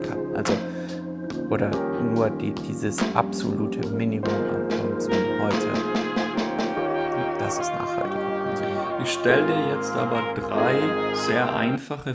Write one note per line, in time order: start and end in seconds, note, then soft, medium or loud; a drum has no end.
0.00 0.42 C#2 medium
0.00 0.42 C#3 soft
0.00 1.68 F3 soft
0.00 0.43 C#4 soft
0.00 1.67 C#4 medium
0.00 1.68 D#4 soft
0.00 1.68 D#4 medium
0.00 0.42 F4 soft
0.00 1.69 F4 medium
0.00 0.42 G#4 medium
0.00 1.69 C5 medium
0.00 1.70 C5 medium
0.04 kick medium
0.04 closed hi-hat soft
0.46 1.26 F2 medium
0.46 snare medium
0.46 clap medium
0.46 closed hi-hat medium
0.89 closed hi-hat soft
1.24 1.31 E4 medium
1.30 1.69 D2 medium
1.30 2.95 A#3 medium
1.30 1.71 C#4 medium
1.30 3.05 F4 medium
1.30 kick medium
1.30 closed hi-hat soft
1.71 2.95 D#2 medium
1.71 2.95 D#3 soft
1.71 4.20 F3 soft
1.71 4.21 G3 soft
1.71 4.20 C#4 medium
1.71 2.99 C#4 medium
1.71 4.21 D#4 medium
1.71 4.21 G4 soft
1.71 kick medium
1.71 closed hi-hat medium
1.75 4.22 A#4 medium
2.16 closed hi-hat soft
2.57 kick medium
2.57 closed hi-hat medium
2.98 3.79 G2 medium
2.98 4.22 A#3 medium
2.98 4.22 C#4 medium
2.98 3.86 G4 medium
2.98 snare medium
2.98 clap medium
2.98 closed hi-hat medium
3.42 closed hi-hat soft
3.82 4.21 G1 medium
3.82 4.02 A#4 medium
3.82 kick medium
3.82 closed hi-hat soft
4.23 5.47 G#1 medium
4.23 5.47 G#2 medium
4.23 6.72 F3 soft
4.23 6.74 G#3 medium
4.23 6.73 A#3 soft
4.23 5.47 D#4 medium
4.23 5.47 F4 medium
4.23 6.73 F4 medium
4.23 5.55 A#4 medium
4.23 6.72 C5 medium
4.23 6.73 C5 soft
4.23 kick medium
4.27 6.75 A#4 medium
4.27 snare soft
4.70 snare medium
5.09 5.48 A#4 medium
5.09 snare medium
5.51 6.35 C2 medium
5.51 6.73 C4 medium
5.51 6.74 D#4 soft
5.51 6.73 F4 medium
5.51 6.74 F4 soft
5.51 6.35 G#4 medium
5.51 6.42 G#4 medium
5.51 snare medium
5.51 clap medium
5.74 snare medium
5.95 snare medium
6.16 snare medium
6.34 6.74 D2 medium
6.34 7.57 A#3 medium
6.34 7.57 C#4 medium
6.34 7.61 G4 medium
6.34 snare medium
6.59 snare medium
6.75 7.99 D#2 medium
6.75 7.99 D#3 medium
6.75 9.24 D#4 soft
6.75 9.25 F4 soft
6.75 9.27 F4 medium
6.75 9.26 G4 medium
6.75 9.27 D#5 soft
6.75 9.26 G5 soft
6.75 9.27 C#6 medium
6.79 9.26 C#5 medium
7.60 8.03 F4 medium
8.03 8.83 G2 medium
8.03 9.26 A#3 medium
8.03 9.26 C#4 medium
8.03 8.88 G4 medium
8.87 9.26 G1 medium
8.87 9.29 F4 medium
9.28 10.51 G#1 medium
9.28 10.51 G#2 medium
9.28 10.53 A#3 medium
9.28 10.52 C4 medium
9.28 10.53 F4 medium
9.28 9.83 F4 medium
9.28 10.55 G#4 soft
9.28 11.76 A#4 medium
9.28 10.56 A#4 medium
9.28 10.54 F5 soft
9.28 10.54 G#5 medium
9.28 11.76 C6 medium
10.15 10.31 A#4 medium
10.54 11.35 G#1 medium
10.54 11.76 G#2 medium
10.54 11.76 C4 medium
10.54 11.76 D#4 soft
10.54 11.76 F4 medium
10.54 10.62 A4 soft
10.54 11.76 D#5 soft
10.54 11.76 F5 medium
10.58 11.41 C4 medium
10.58 11.76 D#4 medium
10.58 11.37 G#4 medium
10.58 11.76 A#4 medium
11.39 11.76 C2 medium
11.39 11.76 C4 medium
11.39 11.76 G4 medium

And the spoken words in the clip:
kann. Also oder nur die, dieses absolute Minimum am Konsum heute. Ja. Das ist nachhaltiger Konsum. Ich stelle dir jetzt aber drei sehr einfache